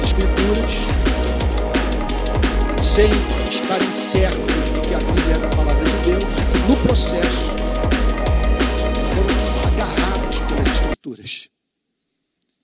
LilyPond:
<<
  \new Staff \with { instrumentName = "Analog synth pad" } { \time 4/4 \key gis \minor \tempo 4 = 175 << { ais'1 | gis'1~ | gis'1 | ais'1~ |
ais'1 | dis''1~ | dis''1 | ais'1 | } \\ { <gis b dis'>1~ | <gis b dis'>1~ | <gis b dis'>1~ | <gis b dis'>1~ |
<gis b dis'>1~ | <gis b dis'>1~ | <gis b dis'>1~ | <gis b dis'>1 | } >> }
  \new Staff \with { instrumentName = "Wobble bass" } { \clef bass \time 4/4 \key gis \minor fis,,8 ais,,4. dis,,4 b,,4 | gis,,4 gis,,4 fis,,2~ | fis,,8 ais,,4. r2 | gis,,4 gis,,4 fis,,2~ |
fis,,8 ais,,4. dis,,4 b,,4 | gis,,4 gis,,4 fis,,2~ | fis,,8 ais,,4. fis,,4 ais,,4 | gis,,4 gis,,4 fis,,2 | }
  \new DrumStaff \with { instrumentName = "Drums" } \drummode { \time 4/4 <hh bd cymr>8 <hh cymr ss>8 <hh cymr sn>8 <hho cymr>16 ss16 <hh cymr>16 sn16 <hh bd cymr sn>16 sn16 <hh cymr sn>8 <hh hho sn>8 | <hh bd cymr>16 sn16 <hh cymr ss>8 <hh hho sn>16 sn16 <hh cymr>16 ss16 <hh cymr>16 cymr16 <hh cymr>16 <bd cymr>16 <hh cymr sn>8 hh16 ss16 | <hh bd cymr>8 <hh cymr ss>16 bd16 <hh cymr sn>8 <hho sn>16 <hho ss sn>16 <hh hho sn>16 <hho sn>16 <hh hho sn>16 <hho sn>16 <hh cymr sn>8 <hh hho sn>8 | <cymc hh bd cymr>16 sn16 <hh cymr ss>8 <hh hho sn>16 sn16 <hh cymr>16 ss16 <hh cymr>16 cymr16 <hh cymr>16 <bd cymr>16 <hh cymr sn>8 <hh cymr>16 ss16 |
<hh bd cymr>8 <hh cymr ss>8 <hh cymr sn>8 <hho cymr>16 ss16 <hh cymr>16 sn16 <hh bd cymr sn>16 sn16 <hh cymr sn>8 <hh hho sn>8 | <hh bd cymr>16 sn16 <hh cymr ss>8 <hh hho sn>16 sn16 <hh cymr>16 ss16 <hh cymr>16 cymr16 <hh cymr>16 <bd cymr>16 <hh cymr sn>8 <hh cymr>16 ss16 | <hh bd cymr>8 <hh cymr ss>8 <hh cymr sn>8 <hho cymr>16 ss16 <hh cymr>16 sn16 <hh bd cymr sn>16 sn16 <hh hho sn>16 <hho sn>16 <hh hho sn>16 <hho sn>16 | <hh bd cymr>16 sn16 <hh cymr ss>8 <hh hho sn>16 sn16 <hh cymr>16 ss16 <hh cymr>16 cymr16 <hh cymr>16 <bd cymr>16 <hh cymr sn>8 <hh cymr>8 | }
>>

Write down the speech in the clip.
Escrituras, sem estarem certos de que a Bíblia era a palavra de Deus e que no processo foram que agarrados pelas Escrituras.